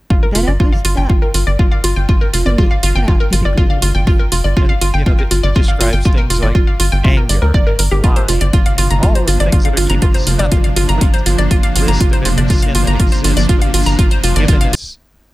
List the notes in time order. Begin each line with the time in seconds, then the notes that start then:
0.10 G1 F4, kick
0.23 A#4
0.35 F1 F4, open hi-hat
0.47 G1 D5
0.60 G1 F4, kick
0.72 F5
0.85 G1 F4, open hi-hat
0.97 G1 G5
1.09 G1 F4, kick
1.22 A#4
1.34 G1 F4, open hi-hat
1.47 G1 D5
1.59 G1 F4, kick
1.72 F5
1.84 G1 F4, open hi-hat
1.96 G1 G5
2.09 G1 F4, kick
2.21 A#4
2.33 F1 F4, open hi-hat
2.46 G1 D5
2.58 G1 F4, kick
2.71 F5
2.83 G1 F4, open hi-hat
2.95 G1 G5
3.08 G1 F4, kick
3.20 A#4
3.33 G1 F4, open hi-hat
3.45 G1 D5
3.57 G1 F4, kick
3.70 F5
3.82 G1 F4, open hi-hat
3.95 G1 G5
4.07 G1 F4, kick
4.19 A#4
4.32 F1 F4, open hi-hat
4.44 G1 D5
4.57 G1 F4, kick
4.69 F5
4.81 G1 F4, open hi-hat
4.94 G1 G5
5.06 G1 F4, kick
5.19 A#4
5.31 G1 F4, open hi-hat
5.43 G1 D5
5.56 G1 F4, kick
5.68 F5
5.81 G1 F4, open hi-hat
5.93 G1 G5
6.05 G1 F4, kick
6.18 A#4
6.30 F1 F4, open hi-hat
6.43 G1 D5
6.55 G1 F4, kick
6.67 F5
6.80 G1 F4, open hi-hat
6.92 G1 G5
7.04 G1 F4, kick
7.17 A#4
7.29 G1 D5, open hi-hat
7.42 D2 A#4
7.54 G1 D5, kick
7.67 A#4
7.79 G1 A#4, open hi-hat
7.91 G1 G4
8.04 G1 C3 F3 A#3 D4 F4, kick, closed hi-hat
8.16 C5, closed hi-hat
8.28 F1 F4, open hi-hat
8.41 G1 D5, closed hi-hat
8.53 G1 F4, kick, closed hi-hat
8.66 F5, closed hi-hat
8.78 G1 F4, open hi-hat
8.90 G1 A#5, closed hi-hat
9.03 G1 F4, kick, closed hi-hat
9.15 C5, closed hi-hat
9.28 G1 F4, open hi-hat
9.40 G1 D5, closed hi-hat
9.52 G1 F4, kick, closed hi-hat
9.65 F5, closed hi-hat
9.77 G1 F4, open hi-hat
9.90 G1 A#5, closed hi-hat
10.02 G1 F4, kick, closed hi-hat
10.14 C5, closed hi-hat
10.27 F1 F4, open hi-hat
10.39 G1 D5, closed hi-hat
10.52 G1 F4, kick, closed hi-hat
10.64 F5, closed hi-hat
10.76 G1 F4, open hi-hat
10.89 G1 A#5, closed hi-hat
11.01 G1 F4, kick, closed hi-hat
11.14 C5, closed hi-hat
11.26 G1 F4, open hi-hat
11.38 G1 D5, closed hi-hat
11.51 G1 F4, kick, closed hi-hat
11.63 F5, closed hi-hat
11.76 G1 F4, open hi-hat
11.88 G1 A#5, closed hi-hat
12.00 G1 F4, kick, closed hi-hat
12.13 C5, closed hi-hat
12.25 F1 F4, open hi-hat
12.38 G1 D5, closed hi-hat
12.50 G1 F4, kick, closed hi-hat
12.62 F5, closed hi-hat
12.75 G1 F4, open hi-hat
12.87 G1 A#5, closed hi-hat
13.00 G1 F4, kick, closed hi-hat
13.12 C5, closed hi-hat
13.24 G1 F4, open hi-hat
13.37 G1 D5, closed hi-hat
13.49 G1 F4, kick, closed hi-hat
13.62 F5, closed hi-hat
13.74 G1 F4, open hi-hat
13.86 G1 A#5, closed hi-hat
13.99 G1 F4, kick, closed hi-hat
14.11 C5, closed hi-hat
14.23 F1 F4, open hi-hat
14.36 G1 D5, closed hi-hat
14.48 G1 F4, kick, closed hi-hat
14.61 F5, closed hi-hat